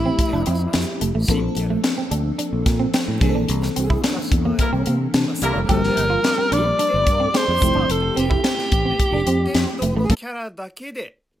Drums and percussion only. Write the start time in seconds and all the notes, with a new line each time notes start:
0.19 kick, closed hi-hat
0.46 closed hi-hat
0.73 snare, closed hi-hat
1.01 closed hi-hat
1.28 kick, closed hi-hat
1.57 closed hi-hat
1.84 snare, closed hi-hat
2.11 closed hi-hat
2.39 closed hi-hat
2.66 kick, snare, closed hi-hat
2.94 snare, closed hi-hat
3.21 kick, closed hi-hat
3.49 closed hi-hat
3.62 snare
3.76 closed hi-hat
3.90 kick
4.04 snare, closed hi-hat
4.32 kick, closed hi-hat
4.59 kick, closed hi-hat
4.86 closed hi-hat
5.14 snare, closed hi-hat
5.42 closed hi-hat
5.69 kick, closed hi-hat
5.83 snare
5.97 closed hi-hat
6.24 snare, closed hi-hat
6.52 closed hi-hat
6.79 closed hi-hat
7.07 kick, closed hi-hat
7.34 snare, closed hi-hat
7.62 kick, closed hi-hat
7.90 closed hi-hat
8.17 closed hi-hat
8.31 kick
8.44 snare, closed hi-hat
8.59 snare
8.72 kick, closed hi-hat
9.00 kick, closed hi-hat
9.27 closed hi-hat
9.55 snare, closed hi-hat
9.82 closed hi-hat
10.10 kick, closed hi-hat